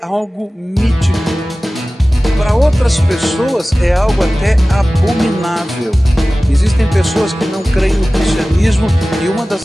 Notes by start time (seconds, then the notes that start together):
0.77 B1 B2, kick, closed hi-hat, tambourine
0.89 E3, tambourine
1.01 E2 E3, closed hi-hat
1.14 snare, tambourine
1.26 snare, closed hi-hat, tambourine
1.39 tambourine
1.50 closed hi-hat
1.63 snare, tambourine
1.75 B2, closed hi-hat, tambourine
1.87 tambourine
2.00 kick, closed hi-hat
2.12 F#1 B2, closed hi-hat, tambourine
2.24 A3, snare, closed hi-hat, tambourine
2.37 D3, tambourine
2.49 B1, kick, closed hi-hat
2.61 F#3, tambourine
2.73 B1 B2, kick, closed hi-hat, tambourine
2.86 E3, tambourine
2.98 E2 E3, closed hi-hat
3.10 snare, tambourine
3.22 snare, closed hi-hat, tambourine
3.35 tambourine
3.48 closed hi-hat
3.60 tambourine
3.72 F#1 B2, kick, closed hi-hat, tambourine
3.84 tambourine
3.96 closed hi-hat
4.08 B2, snare, tambourine
4.20 A3, snare, closed hi-hat, tambourine
4.33 D3, tambourine
4.45 B1, closed hi-hat
4.58 F#3, snare, tambourine
4.70 B1 B2, kick, closed hi-hat, tambourine
4.83 E3, tambourine
4.95 E2 E3, closed hi-hat
5.07 snare, tambourine
5.19 snare, closed hi-hat, tambourine
5.32 tambourine
5.44 closed hi-hat
5.56 snare, tambourine
5.69 B2, closed hi-hat, tambourine
5.81 tambourine
5.93 kick, closed hi-hat
6.05 F#1 B2, closed hi-hat, tambourine
6.17 A3, snare, closed hi-hat, tambourine
6.30 D3, tambourine
6.43 B1, kick, closed hi-hat
6.55 F#3, tambourine
6.66 B1 B2, kick, closed hi-hat, tambourine
6.79 E3, tambourine
6.91 E2 E3, closed hi-hat
7.04 snare, tambourine
7.16 snare, closed hi-hat, tambourine
7.29 tambourine
7.41 snare, closed hi-hat
7.53 tambourine
7.64 F#1 B2, closed hi-hat, tambourine
7.78 snare, tambourine
7.89 snare, closed hi-hat
8.02 B2, tambourine
8.14 A3, snare, closed hi-hat, tambourine
8.20 snare, closed hi-hat
8.27 D3, snare, closed hi-hat, tambourine
8.33 snare, closed hi-hat
8.39 snare, closed hi-hat
8.51 E2 F#3, kick, tambourine
8.63 B1 B2, kick, closed hi-hat, tambourine
8.76 E3, tambourine
8.88 E2 E3, closed hi-hat
9.01 snare, tambourine
9.12 snare, closed hi-hat, tambourine
9.25 tambourine
9.38 closed hi-hat
9.50 snare, tambourine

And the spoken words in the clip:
algo mítico. Para outras pessoas é algo até abominável. Existem pessoas que não creem no cristianismo e uma das